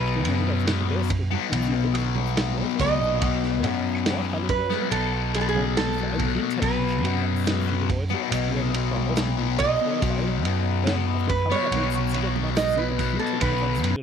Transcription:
Already playing: picked electric bass B1, distorted electric guitar B2 F#3 B3, resonator guitar played with a steel bar B4
0.24 picked electric bass F#2, distorted electric guitar B2 F#3 B3, ride
0.66 distorted electric guitar B2 F#3 B3, snare, ride
0.88 distorted electric guitar F#3 B3
1.10 muted distorted electric guitar stroke, kick, ride
1.31 distorted electric guitar F#3 B3, high conga
1.51 picked electric bass B1, distorted electric guitar B2 F#3 B3, ride, high conga
1.73 distorted electric guitar F#3 B3
1.94 distorted electric guitar B2 F#3 B3, ride, high conga
2.16 high conga, low conga
2.37 snare, ride
2.58 distorted electric guitar F#3 B3, high conga
2.79 picked electric bass C#2, distorted electric guitar B2 F#3 B3, resonator guitar played with a steel bar D#5, kick, ride, low conga
3.00 picked electric bass B1, distorted electric guitar F#3 B3
3.20 picked electric bass B1, distorted electric guitar B2 F#3 B3, kick, ride
3.43 snare
3.63 picked electric bass F#2, distorted electric guitar B2 F#3 B3, ride
4.06 distorted electric guitar B2 F#3 B3, snare, ride
4.26 distorted electric guitar F#3 B3
4.49 resonator guitar played with a steel bar B4, muted distorted electric guitar stroke, kick, ride, low conga
4.70 distorted electric guitar F#3 B3, snare, high conga
4.91 picked electric bass B1, distorted electric guitar B2 F#3 B3, resonator guitar played with a steel bar A4, ride, high conga
5.13 distorted electric guitar F#3 B3
5.33 distorted electric guitar B2 F#3 B3, resonator guitar played with a steel bar G#4, ride
5.41 resonator guitar played with a steel bar A4
5.49 resonator guitar played with a steel bar G#4
5.55 high conga, low conga
5.77 resonator guitar played with a steel bar A4, snare, ride
5.97 distorted electric guitar F#3 B3
6.17 distorted electric guitar B2 F#3 B3, kick, ride, low conga
6.39 distorted electric guitar F#3 B3
6.60 picked electric bass B1, distorted electric guitar B2 F#3 B3, resonator guitar played with a steel bar B4, kick, ride
7.03 picked electric bass F#2, distorted electric guitar B2 F#3 B3, ride
7.45 distorted electric guitar B2 F#3 B3, snare, ride
7.67 distorted electric guitar F#3 B3
7.89 muted distorted electric guitar stroke, kick, ride, low conga
8.10 distorted electric guitar F#3 B3, high conga
8.31 picked electric bass B1, distorted electric guitar B2 F#3 B3, ride, high conga
8.52 distorted electric guitar F#3 B3
8.73 distorted electric guitar B2 F#3 B3, ride
8.97 high conga, low conga
9.17 snare, ride
9.37 distorted electric guitar F#3 B3
9.59 distorted electric guitar B2 F#3 B3, resonator guitar played with a steel bar D#5, kick, ride, low conga
9.81 distorted electric guitar F#3 B3
10.01 picked electric bass B1, distorted electric guitar B2 F#3 B3, kick, ride
10.43 picked electric bass F#2, distorted electric guitar B2 F#3 B3, ride
10.85 distorted electric guitar B2 F#3 B3, snare, ride
11.07 distorted electric guitar F#3 B3
11.29 resonator guitar played with a steel bar B4, muted distorted electric guitar stroke, kick, ride, low conga
11.50 distorted electric guitar F#3 B3, resonator guitar played with a steel bar C#5, high conga
11.70 picked electric bass B1, distorted electric guitar B2 F#3 B3, ride, high conga
11.91 distorted electric guitar F#3 B3
12.12 distorted electric guitar B2 F#3 B3, ride
12.36 high conga, low conga
12.57 resonator guitar played with a steel bar D#5, snare, ride
12.76 distorted electric guitar F#3 B3, resonator guitar played with a steel bar B4
12.98 distorted electric guitar B2 F#3 B3, kick, ride, low conga
13.19 distorted electric guitar F#3 B3, resonator guitar played with a steel bar A4
13.40 picked electric bass B1, distorted electric guitar B2 F#3 B3, resonator guitar played with a steel bar B4, kick, ride
13.82 picked electric bass F#2, distorted electric guitar B2 F#3 B3, ride

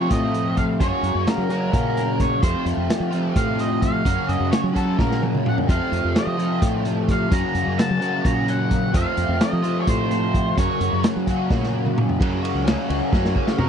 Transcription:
Already playing: overdriven electric guitar F2 C3 F3 A3 C4 F4
0.10 fingered electric bass A2, lead electric guitar D#5, kick, closed hi-hat
0.34 closed hi-hat
0.57 lead electric guitar F5, kick, closed hi-hat
0.80 overdriven electric guitar F#2 C#3 F#3 A#3 C#4 F#4, fingered electric bass F#2, lead electric guitar C#5, kick, closed hi-hat
1.03 fingered electric bass F#2, closed hi-hat
1.15 fingered electric bass F#2
1.27 lead electric guitar A#4, snare, closed hi-hat
1.38 fingered electric bass F#3
1.49 overdriven electric guitar F#2 C#3 F#3 A#3 C#4 F#4, closed hi-hat
1.72 fingered electric bass A#2, lead electric guitar A#4, kick, closed hi-hat
1.97 snare, closed hi-hat
2.20 lead electric guitar C#5, kick, snare, closed hi-hat
2.42 overdriven electric guitar F2 C3 F3 A3 C4 F4, fingered electric bass F2, lead electric guitar C5, kick, closed hi-hat
2.65 fingered electric bass F2, closed hi-hat
2.77 fingered electric bass F2
2.90 snare, closed hi-hat
3.00 fingered electric bass F3
3.11 overdriven electric guitar F2 C3 F3 A3 C4 F4, closed hi-hat
3.36 fingered electric bass A2, lead electric guitar F5, kick, closed hi-hat
3.59 lead electric guitar D#5, snare, closed hi-hat
3.81 lead electric guitar F5, kick, closed hi-hat
4.04 overdriven electric guitar F#2 C#3 F#3 A#3 C#4 F#4, fingered electric bass F#2, kick, closed hi-hat
4.28 fingered electric bass F#2, lead electric guitar D#5, closed hi-hat
4.40 fingered electric bass F#2
4.52 lead electric guitar C#5, snare, closed hi-hat
4.64 fingered electric bass F#3
4.72 overdriven electric guitar F#2 C#3 F#3 A#3 C#4 F#4, lead electric guitar A4, kick, closed hi-hat
4.99 fingered electric bass A#2, lead electric guitar A#4, kick, snare
5.12 snare
5.23 high tom
5.35 mid tom
5.46 lead electric guitar F#5, mid tom
5.58 floor tom
5.67 overdriven electric guitar F2 C3 F3 A3 C4 F4, fingered electric bass F2, lead electric guitar F5, kick, closed hi-hat
5.92 fingered electric bass F2, closed hi-hat
6.04 fingered electric bass F2
6.16 lead electric guitar D#5, snare, closed hi-hat
6.27 fingered electric bass F3
6.37 overdriven electric guitar F2 C3 F3 A3 C4 F4, closed hi-hat
6.62 fingered electric bass A2, kick, closed hi-hat
6.85 snare, closed hi-hat
7.08 lead electric guitar F5, kick, snare, closed hi-hat
7.30 overdriven electric guitar F#2 C#3 F#3 A#3 C#4 F#4, fingered electric bass F#2, lead electric guitar A#5, kick, closed hi-hat
7.55 fingered electric bass F#2, closed hi-hat
7.67 fingered electric bass F#2
7.79 lead electric guitar A5, snare, closed hi-hat
7.90 fingered electric bass F#3
8.00 overdriven electric guitar F#2 C#3 F#3 A#3 C#4 F#4, closed hi-hat
8.25 fingered electric bass A#2, lead electric guitar A#5, kick, closed hi-hat
8.48 lead electric guitar F#5, closed hi-hat
8.71 kick, closed hi-hat
8.93 overdriven electric guitar F2 C3 F3 A3 C4 F4, fingered electric bass F2, lead electric guitar F5, kick, closed hi-hat
9.17 fingered electric bass F2, closed hi-hat
9.29 fingered electric bass F2
9.40 lead electric guitar D#5, snare, closed hi-hat
9.53 fingered electric bass F3
9.63 overdriven electric guitar F2 C3 F3 A3 C4 F4, closed hi-hat
9.81 lead electric guitar C#5
9.87 fingered electric bass A2, lead electric guitar C5, kick, closed hi-hat
10.11 lead electric guitar C5, snare, closed hi-hat
10.34 kick, closed hi-hat
10.56 overdriven electric guitar F#2 C#3 F#3 A#3 C#4 F#4, fingered electric bass F#2, lead electric guitar C#5, kick, closed hi-hat
10.80 fingered electric bass F#2, closed hi-hat
10.93 fingered electric bass F#2
11.04 snare, closed hi-hat
11.16 fingered electric bass F#3
11.27 overdriven electric guitar F#2 C#3 F#3 A#3 C#4 F#4, kick, closed hi-hat
11.50 fingered electric bass A#2, kick, snare
11.63 snare
11.86 mid tom
11.98 mid tom
12.09 floor tom
12.20 overdriven electric guitar F#2 C#3 F#3 A#3 C#4 F#4, fingered electric bass F#2, kick, ride
12.42 overdriven electric guitar F#3 A#3 C#4 F#4, ride
12.54 fingered electric bass C#2
12.65 overdriven electric guitar F#2 C#3 F#3 A#3 C#4 F#4, snare, ride
12.88 fingered electric bass C#2, overdriven electric guitar F#3 A#3 C#4 F#4, ride
13.12 fingered electric bass F#2, overdriven electric guitar F#3 A#3 C#4 F#4, kick, snare
13.25 snare
13.35 overdriven electric guitar F#2 C#3 F#3 A#3 C#4 F#4, kick
13.47 snare
13.59 fingered electric bass C3, overdriven electric guitar F#3 A#3 C#4 F#4, lead electric guitar A#4, floor tom

